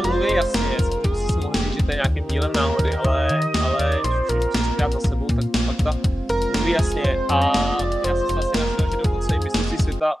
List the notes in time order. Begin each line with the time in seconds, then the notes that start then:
Already playing: G#3 C4 F4
0.04 F1 C5, closed hi-hat
0.29 F1, closed hi-hat
0.42 closed hi-hat
0.54 F1 A#4, snare, closed hi-hat
0.79 F1, kick, closed hi-hat
0.92 closed hi-hat
1.04 F1 G#4, kick, closed hi-hat
1.29 F2, kick, closed hi-hat
1.42 closed hi-hat
1.54 F1 G4, snare, closed hi-hat
1.79 F1, kick, closed hi-hat
1.92 closed hi-hat
2.04 D#2 D#3 D#4 G4 A#4, kick, closed hi-hat
2.29 D#2, closed hi-hat
2.42 closed hi-hat
2.54 D#2 A#4, snare, closed hi-hat
2.79 D#2, kick, closed hi-hat
2.92 closed hi-hat
3.04 D#2 D#5, kick, closed hi-hat
3.29 D#3, closed hi-hat
3.42 closed hi-hat
3.54 D#2, snare, closed hi-hat
3.79 D#2 D5, closed hi-hat
3.92 closed hi-hat
4.04 A#1 A#3 C4 F4 C5, closed hi-hat
4.29 A#1 A#4, closed hi-hat
4.42 closed hi-hat
4.54 A#1, snare, closed hi-hat
4.79 A#1, kick, closed hi-hat
4.92 closed hi-hat
5.04 A#1, kick, closed hi-hat
5.29 A#2, kick, closed hi-hat
5.42 closed hi-hat
5.54 A#1, snare, closed hi-hat
5.79 A#1, kick, closed hi-hat
5.92 closed hi-hat
6.04 F1 G#3, kick, closed hi-hat
6.29 F1 A#4, closed hi-hat
6.42 closed hi-hat
6.54 F1, snare, closed hi-hat
6.79 F1 G#4, kick, closed hi-hat
6.92 closed hi-hat
7.04 F1 C5, kick, closed hi-hat
7.29 F2, closed hi-hat
7.42 D#5, closed hi-hat
7.54 F1, snare, closed hi-hat
7.79 F1 D5, closed hi-hat
7.92 closed hi-hat
8.04 F1 C5, closed hi-hat
8.29 F1, closed hi-hat
8.42 closed hi-hat
8.54 F1 A#4, snare, closed hi-hat
8.79 F1, kick, closed hi-hat
8.92 closed hi-hat
9.04 F1 G#4, kick, closed hi-hat
9.29 F2, kick, closed hi-hat
9.42 closed hi-hat
9.54 F1, snare, closed hi-hat
9.79 F1, kick, closed hi-hat
9.92 closed hi-hat